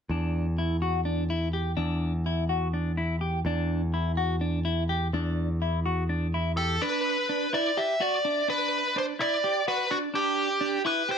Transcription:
0.09 1.75 E2 medium
0.09 0.46 D4 medium
0.58 0.76 E4 medium
0.82 1.00 F#4 medium
1.05 1.23 D4 medium
1.30 1.48 E4 medium
1.53 1.71 G4 medium
1.77 3.43 E2 medium
1.77 2.12 D4 medium
2.26 2.44 E4 medium
2.49 2.67 F#4 medium
2.74 2.91 D4 medium
2.97 3.15 E4 medium
3.21 3.39 G4 medium
3.45 5.10 E2 medium
3.45 3.81 D4 medium
3.94 4.11 E4 medium
4.17 4.35 F#4 medium
4.41 4.59 D4 medium
4.65 4.83 E4 medium
4.89 5.07 G4 medium
5.13 6.77 E2 medium
5.13 5.49 D4 medium
5.62 5.79 E4 medium
5.86 6.03 F#4 medium
6.09 6.27 D4 medium
6.34 6.51 E4 medium
6.57 6.75 G4 medium
6.57 6.82 A4 medium
6.82 7.16 D4 medium
6.82 7.54 B4 medium
7.29 7.46 D4 medium
7.53 7.70 E4 medium
7.53 7.78 D5 medium
7.77 7.94 G4 medium
7.77 8.02 E5 medium
8.00 8.18 F#4 medium
8.00 8.49 D5 medium
8.25 8.42 D4 medium
8.48 8.83 D4 medium
8.48 8.98 B4 medium
8.96 9.13 D4 medium
8.96 9.04 C5 medium
9.19 9.36 E4 medium
9.19 9.64 D5 medium
9.44 9.61 G4 medium
9.68 9.84 F#4 medium
9.68 9.89 B4 medium
9.91 10.08 D4 medium
9.91 9.97 F#4 medium
10.14 10.48 D4 medium
10.14 10.82 G4 medium
10.61 10.78 D4 medium
10.85 11.02 E4 medium
10.85 11.10 B4 medium
11.09 11.18 G4 medium
11.09 11.18 C5 medium

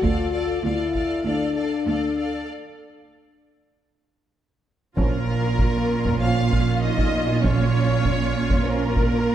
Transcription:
0.01 0.54 D2 medium
0.01 0.65 F4 medium
0.01 0.31 A4 soft
0.01 0.33 D5 soft
0.01 0.31 F5 soft
0.01 taiko medium
0.33 0.63 A4 soft
0.33 0.64 D5 soft
0.33 0.62 F5 soft
0.62 1.16 D2 medium
0.62 1.23 E4 medium
0.62 0.94 A4 soft
0.62 0.94 D5 soft
0.62 0.94 F5 soft
0.94 1.24 A4 soft
0.94 1.23 D5 soft
0.94 1.23 F5 soft
0.94 taiko soft
1.24 1.77 D2 soft
1.24 2.49 D4 medium
1.24 1.54 A4 soft
1.24 1.55 D5 soft
1.24 1.55 F5 soft
1.55 1.85 A4 soft
1.55 1.87 D5 soft
1.55 1.85 F5 soft
1.86 2.39 D2 soft
1.86 2.16 A4 soft
1.86 2.17 D5 soft
1.86 2.17 F5 soft
2.17 2.48 A4 soft
2.17 2.49 D5 soft
2.17 2.49 F5 soft
4.97 9.34 A#1 soft
4.97 9.34 A#2 medium
4.97 5.19 F3 soft
4.97 6.18 A#3 medium
4.97 5.19 C#4 soft
4.97 9.34 C#4 soft
4.97 9.34 F4 medium
4.97 6.18 A#4 medium
4.97 taiko medium
5.59 taiko medium
6.05 taiko medium
6.20 6.42 F3 soft
6.20 6.42 C#4 soft
6.20 6.81 F4 medium
6.20 6.83 F5 medium
6.20 6.84 F5 medium
6.51 taiko medium
6.82 7.43 D#4 medium
6.82 7.42 D#5 medium
6.82 7.43 D#5 medium
6.97 taiko medium
7.41 7.64 F3 medium
7.41 7.63 C#4 soft
7.41 8.63 C#4 medium
7.41 8.66 C#5 medium
7.41 8.63 C#5 medium
7.41 taiko medium
8.05 taiko medium
8.50 taiko medium
8.65 8.87 F3 soft
8.65 9.34 A#3 medium
8.65 8.87 C#4 medium
8.65 9.34 A#4 medium
8.96 taiko medium

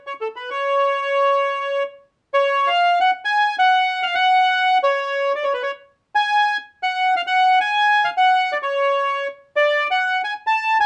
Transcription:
0.07 0.13 C#5 medium
0.21 0.28 A4 medium
0.36 0.50 B4 medium
0.50 1.83 C#5 medium
2.34 2.69 C#5 loud
2.67 2.99 F5 loud
3.01 3.11 F#5 loud
3.25 3.56 G#5 loud
3.59 4.05 F#5 loud
4.03 4.15 F5 medium
4.15 4.78 F#5 loud
4.83 5.32 C#5 medium
5.35 5.44 D5 medium
5.44 5.53 C#5 medium
5.54 5.62 B4 medium
5.63 5.71 C#5 medium
6.15 6.57 G#5 loud
6.83 7.14 F#5 loud
7.16 7.22 F5 loud
7.27 7.59 F#5 loud
7.61 8.08 G#5 loud
8.04 8.10 F5 loud
8.17 8.53 F#5 loud
8.52 8.57 D5 medium
8.63 9.27 C#5 medium
9.56 9.87 D5 loud
9.91 10.21 F#5 loud
10.24 10.34 G#5 medium
10.47 10.78 A5 loud
10.80 10.86 G#5 loud

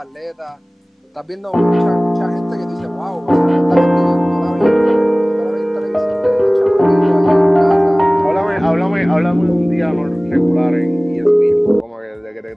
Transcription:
1.53 2.74 F3 medium
1.53 2.75 A#3 medium
1.53 2.76 D4 medium
1.59 2.77 G#4 medium
3.28 3.67 F3 medium
3.28 3.67 C4 medium
3.28 3.68 D4 medium
3.28 3.68 D#4 medium
3.33 3.69 A#4 medium
3.72 4.61 F3 medium
3.72 4.61 C4 medium
3.72 4.62 D4 medium
3.72 4.62 D#4 medium
3.77 4.63 C5 medium
4.60 6.05 G#3 medium
4.60 6.06 B3 medium
4.60 6.06 D#4 medium
4.66 5.96 A#4 loud
5.95 6.21 D#5 medium
6.24 6.39 B4 medium
6.39 6.65 G4 medium
6.66 7.08 G#4 medium
6.79 7.19 F3 medium
6.79 7.19 D4 medium
6.79 7.20 D#4 medium
6.84 7.21 G4 medium
7.26 8.14 F3 medium
7.26 8.15 D4 medium
7.26 8.16 D#4 medium
7.26 7.53 D#5 medium
7.30 8.16 G4 medium
7.55 7.70 F5 medium
7.71 7.97 G5 medium
8.00 8.56 A#5 medium
8.57 8.91 F3 medium
8.57 8.92 A#3 medium
8.57 8.93 D4 medium
8.57 9.51 A#4 medium
8.62 8.94 G#4 medium
9.01 9.20 F3 medium
9.01 9.21 A#3 medium
9.01 9.22 D4 medium
9.06 9.23 F4 medium
9.30 10.30 F3 medium
9.30 10.36 A#3 medium
9.30 10.32 D4 medium
9.35 9.38 D#4 soft
9.42 10.41 F4 medium
9.48 9.93 C5 medium
9.92 10.76 A#4 medium
10.31 11.44 F3 medium
10.31 11.45 C4 medium
10.31 11.45 D4 medium
10.31 11.46 D#4 medium
10.36 11.46 A#4 medium
11.25 11.80 G#4 loud
11.66 11.80 G#3 medium
11.66 11.80 B3 medium
11.66 11.80 D#4 medium
11.71 11.80 A#4 medium

